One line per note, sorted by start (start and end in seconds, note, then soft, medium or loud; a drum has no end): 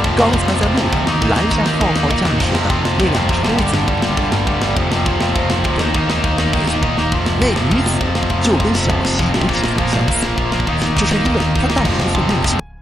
0.04 0.15 F1 loud
0.04 0.18 F2 medium
0.04 0.18 C3 loud
0.04 0.17 F3 loud
0.04 kick loud
0.04 ride medium
0.19 0.30 F1 medium
0.19 0.31 F2 medium
0.19 0.32 C3 medium
0.19 0.32 F3 medium
0.19 snare loud
0.32 0.45 F1 medium
0.32 0.47 F2 medium
0.32 0.46 C3 medium
0.32 0.46 F3 loud
0.32 kick loud
0.32 ride medium
0.47 0.60 F1 medium
0.47 0.61 F2 medium
0.47 0.61 C3 loud
0.47 0.62 F3 loud
0.47 snare loud
0.62 0.74 F1 loud
0.62 0.77 F2 medium
0.62 0.76 C3 medium
0.62 0.76 F3 loud
0.62 kick loud
0.62 ride medium
0.77 0.89 F1 medium
0.77 0.90 F2 loud
0.77 0.91 C3 loud
0.77 0.92 F3 loud
0.77 snare loud
0.91 1.04 D2 loud
0.91 1.06 F2 medium
0.91 1.05 C3 medium
0.91 1.06 F3 medium
0.91 kick loud
0.91 ride medium
1.06 1.18 D#2 medium
1.06 1.21 D#3 medium
1.06 1.20 A#3 loud
1.06 1.20 D#4 loud
1.06 snare loud
1.21 1.34 D#2 loud
1.21 1.35 D#3 medium
1.21 1.36 A#3 loud
1.21 1.36 D#4 loud
1.21 kick loud
1.21 ride medium
1.36 1.48 D#2 medium
1.36 1.51 D#3 medium
1.36 1.50 A#3 medium
1.36 1.49 D#4 medium
1.36 snare loud
1.50 1.63 D#2 medium
1.50 1.63 D#3 medium
1.50 1.64 A#3 medium
1.50 1.65 D#4 medium
1.50 kick loud
1.50 ride medium
1.65 1.78 D#2 medium
1.65 1.80 D#3 medium
1.65 1.80 A#3 loud
1.65 1.79 D#4 loud
1.65 snare loud
1.80 1.93 D#3 loud
1.80 1.94 D#3 medium
1.80 1.95 A#3 medium
1.80 1.96 D#4 medium
1.80 kick loud
1.80 ride medium
1.96 2.07 D#2 medium
1.96 2.10 D#3 medium
1.96 2.10 A#3 loud
1.96 2.09 D#4 loud
1.96 snare loud
2.10 2.22 A#2 medium
2.10 2.24 D#3 medium
2.10 2.25 A#3 medium
2.10 2.26 D#4 medium
2.10 kick loud
2.10 ride medium
2.25 2.37 D#2 loud
2.25 2.39 D#3 medium
2.25 2.40 A#3 medium
2.25 2.40 D#4 loud
2.25 snare loud
2.40 2.52 F1 loud
2.40 2.54 F2 loud
2.40 2.54 C3 loud
2.40 2.52 F3 loud
2.40 kick loud
2.40 crash loud
2.54 2.66 F1 medium
2.54 2.68 F2 medium
2.54 2.69 C3 medium
2.54 2.70 F3 loud
2.54 snare loud
2.69 2.81 F1 medium
2.69 2.83 F2 medium
2.69 2.83 C3 medium
2.69 2.82 F3 medium
2.69 kick loud
2.69 ride medium
2.83 2.96 F1 medium
2.83 2.97 F2 medium
2.83 2.98 C3 medium
2.83 2.98 F3 loud
2.83 snare loud
2.98 3.11 F1 medium
2.98 3.13 F2 medium
2.98 3.13 C3 medium
2.98 3.12 F3 medium
2.98 kick loud
2.98 ride medium
3.13 3.25 F1 medium
3.13 3.27 F2 medium
3.13 3.27 C3 loud
3.13 3.28 F3 loud
3.13 snare loud
3.28 3.42 F2 medium
3.28 3.40 F2 medium
3.28 3.43 C3 loud
3.28 3.43 F3 medium
3.28 kick loud
3.28 ride medium
3.42 3.55 G1 loud
3.42 3.58 G2 medium
3.42 3.57 D3 loud
3.42 3.56 G3 loud
3.42 snare loud
3.57 3.70 G1 loud
3.57 3.71 G2 medium
3.57 3.72 D3 loud
3.57 3.73 G3 loud
3.57 kick loud
3.57 ride medium
3.72 3.84 G1 medium
3.72 3.87 G2 medium
3.72 3.86 D3 medium
3.72 3.86 G3 loud
3.72 snare loud
3.87 3.99 G1 medium
3.87 4.00 G2 medium
3.87 4.01 D3 medium
3.87 4.01 G3 medium
3.87 kick loud
3.87 ride medium
4.01 4.14 G1 medium
4.01 4.17 G2 medium
4.01 4.16 D3 loud
4.01 4.16 G3 loud
4.01 snare loud
4.17 4.29 G2 medium
4.17 4.30 G2 medium
4.17 4.31 D3 medium
4.17 4.31 G3 medium
4.17 kick loud
4.17 ride medium
4.31 4.43 G1 medium
4.31 4.46 G2 loud
4.31 4.46 D3 loud
4.31 4.45 G3 loud
4.31 snare loud
4.46 4.58 D2 loud
4.46 4.61 G2 medium
4.46 4.61 D3 medium
4.46 4.62 G3 medium
4.46 kick loud
4.46 ride medium
4.61 4.73 G1 loud
4.61 4.76 G2 medium
4.61 4.76 D3 loud
4.61 4.77 G3 loud
4.61 snare loud
4.76 4.88 F1 loud
4.76 4.90 F2 loud
4.76 4.90 C3 loud
4.76 4.89 F3 loud
4.76 kick loud
4.76 ride medium
4.90 5.02 F1 medium
4.90 5.04 F2 medium
4.90 5.06 C3 medium
4.90 5.06 F3 loud
4.90 snare loud
5.06 5.18 F1 medium
5.06 5.21 F2 medium
5.06 5.21 C3 medium
5.06 5.20 F3 loud
5.06 kick loud
5.06 ride medium
5.19 5.31 F1 medium
5.19 5.34 F2 medium
5.19 5.35 C3 loud
5.19 5.35 F3 loud
5.19 snare loud
5.35 5.47 F1 loud
5.35 5.51 F2 medium
5.35 5.50 C3 medium
5.35 5.49 F3 loud
5.35 kick loud
5.35 ride medium
5.49 5.61 F1 loud
5.49 5.63 F2 medium
5.49 5.64 C3 loud
5.49 5.65 F3 loud
5.49 snare loud
5.64 5.76 D2 loud
5.64 5.78 F2 medium
5.64 5.79 C3 medium
5.64 5.79 F3 medium
5.64 kick loud
5.64 ride medium
5.79 5.91 D#2 loud
5.79 5.94 D#3 loud
5.79 5.94 A#3 loud
5.79 5.93 D#4 loud
5.79 snare loud
5.94 6.06 D#2 loud
5.94 6.08 D#3 medium
5.94 6.08 A#3 loud
5.94 6.09 D#4 loud
5.94 kick loud
5.94 ride medium
6.08 6.20 D#2 medium
6.08 6.23 D#3 medium
6.08 6.22 A#3 medium
6.08 6.21 D#4 medium
6.08 snare loud
6.22 6.35 D#2 medium
6.22 6.36 D#3 medium
6.22 6.37 A#3 medium
6.22 6.37 D#4 medium
6.22 kick loud
6.22 ride medium
6.37 6.50 D#2 medium
6.37 6.53 D#3 medium
6.37 6.53 A#3 loud
6.37 6.52 D#4 loud
6.37 snare loud
6.53 6.65 D#3 medium
6.53 6.67 D#3 medium
6.53 6.68 A#3 medium
6.53 6.69 D#4 medium
6.53 kick loud
6.53 ride medium
6.67 6.79 D#2 medium
6.67 6.84 D#3 loud
6.67 6.83 A#3 loud
6.67 6.82 D#4 loud
6.67 snare loud
6.83 6.94 A#2 loud
6.83 6.97 D#3 medium
6.83 6.97 A#3 medium
6.83 6.98 D#4 medium
6.83 kick loud
6.83 ride medium
6.97 7.13 D#2 medium
6.97 7.12 D#3 medium
6.97 7.12 A#3 medium
6.97 7.12 D#4 medium
6.97 snare medium
7.12 7.24 F1 medium
7.12 7.42 F2 medium
7.12 7.42 C3 loud
7.12 7.43 F3 loud
7.12 kick loud
7.12 ride medium
7.26 7.38 F1 medium
7.26 snare loud
7.42 7.53 F1 medium
7.42 7.55 F2 medium
7.42 7.55 C3 medium
7.42 7.55 F3 medium
7.42 kick loud
7.42 ride medium
7.55 7.68 F1 medium
7.55 7.70 F2 medium
7.55 7.70 C3 medium
7.55 7.72 F3 medium
7.55 snare loud
7.71 7.94 F1 medium
7.71 8.00 F2 medium
7.71 8.00 C3 loud
7.71 8.01 F3 loud
7.71 kick loud
7.71 ride medium
7.86 snare loud
8.01 8.12 F1 medium
8.01 8.15 F2 medium
8.01 8.15 C3 medium
8.01 8.15 F3 medium
8.01 kick loud
8.01 ride medium
8.15 8.27 F1 medium
8.15 8.28 F2 medium
8.15 8.29 C3 medium
8.15 8.31 F3 medium
8.15 snare loud
8.23 kick medium
8.30 8.42 F1 medium
8.30 8.58 F2 loud
8.30 8.59 C3 loud
8.30 8.60 F3 loud
8.30 kick loud
8.30 ride medium
8.45 8.57 F2 medium
8.45 snare loud
8.59 8.71 F1 medium
8.59 8.75 F2 medium
8.59 8.74 C3 medium
8.59 8.73 F3 medium
8.59 kick loud
8.59 ride medium
8.74 8.86 F1 medium
8.74 8.88 F2 medium
8.74 8.89 C3 medium
8.74 8.90 F3 loud
8.74 snare loud
8.89 9.01 F1 medium
8.89 9.16 F2 medium
8.89 9.17 C3 loud
8.89 9.18 F3 loud
8.89 kick loud
8.89 ride medium
9.05 9.16 F1 medium
9.05 snare loud
9.18 9.31 F1 medium
9.18 9.34 F2 medium
9.18 9.32 C3 medium
9.18 9.32 F3 medium
9.18 kick loud
9.18 ride medium
9.33 9.46 A1 loud
9.33 9.48 F2 medium
9.33 9.47 C3 medium
9.33 9.47 F3 medium
9.33 snare loud
9.41 kick medium
9.47 9.61 A#1 loud
9.47 9.76 A#2 loud
9.47 9.76 F3 loud
9.47 9.77 A#3 loud
9.47 kick loud
9.47 ride medium
9.64 9.75 A#1 medium
9.64 snare loud
9.77 9.90 A#1 medium
9.77 9.93 A#2 medium
9.77 9.92 F3 medium
9.77 9.91 A#3 medium
9.77 kick loud
9.77 ride medium
9.92 10.06 A#1 medium
9.92 10.06 A#2 medium
9.92 10.06 F3 medium
9.92 10.07 A#3 medium
9.92 snare loud
10.07 10.31 A#1 medium
10.07 10.35 A#2 loud
10.07 10.36 F3 loud
10.07 10.36 A#3 loud
10.07 kick loud
10.07 ride medium
10.23 snare loud
10.36 10.49 A#1 medium
10.36 10.51 A#2 medium
10.36 10.51 F3 medium
10.36 10.50 A#3 medium
10.36 kick loud
10.36 ride medium
10.51 10.64 A#1 medium
10.51 10.66 A#2 medium
10.51 10.66 F3 medium
10.51 10.66 A#3 medium
10.51 snare loud
10.60 kick medium
10.67 10.79 D#2 loud
10.67 10.94 D#3 medium
10.67 10.95 A#3 loud
10.67 10.96 D#4 loud
10.67 kick loud
10.67 ride medium
10.82 10.94 D#3 medium
10.82 snare loud
10.96 11.08 D#2 medium
10.96 11.11 D#3 medium
10.96 11.11 A#3 medium
10.96 11.10 D#4 medium
10.96 kick loud
10.96 ride medium
11.11 11.23 D#2 medium
11.11 11.24 D#3 medium
11.11 11.25 A#3 medium
11.11 11.26 D#4 medium
11.11 snare loud
11.25 11.38 D#2 medium
11.25 11.53 D#3 loud
11.25 11.54 A#3 medium
11.25 11.55 D#4 loud
11.25 kick loud
11.25 ride medium
11.40 11.53 D#2 medium
11.40 snare loud
11.55 11.67 D#2 medium
11.55 11.69 D#3 medium
11.55 11.68 A#3 medium
11.55 11.67 D#4 medium
11.55 kick loud
11.55 ride medium
11.69 11.82 D#2 medium
11.69 11.84 D#3 medium
11.69 11.84 A#3 medium
11.69 11.83 D#4 medium
11.69 snare loud
11.78 kick medium
11.83 11.97 F1 loud
11.83 12.14 F2 medium
11.83 12.14 C3 medium
11.83 12.15 F3 loud
11.83 kick loud
11.83 crash loud
11.99 12.11 F1 medium
11.99 snare loud
12.14 12.26 F1 medium
12.14 12.29 F2 medium
12.14 12.29 C3 medium
12.14 12.29 F3 medium
12.14 kick loud
12.14 ride medium
12.29 12.41 F1 medium
12.29 12.43 F2 medium
12.29 12.43 C3 medium
12.29 12.45 F3 medium
12.29 snare loud
12.44 12.60 F1 medium
12.44 12.60 F2 loud
12.44 12.60 C3 medium
12.44 12.60 F3 medium
12.44 kick loud
12.44 ride medium